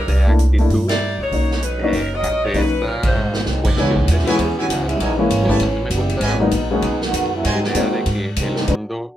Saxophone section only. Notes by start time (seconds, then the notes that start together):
0.00 G3 D4 E4 A#4
0.89 A#3 E4 G4 D5
1.21 A#3 D#4 F#4 C#5
1.63 F#3 C#4 D#4 B4
1.94 F#3 C#4 D#4 A#4
2.14 C#4 F#4 A#4 D#5
2.44 A#3 D#4 F#4 C#5
2.57 F#3 C#4 D#4 B4
2.87 F#3 C#4 D#4 A#4
3.07 G#3 D#4 F#4 C5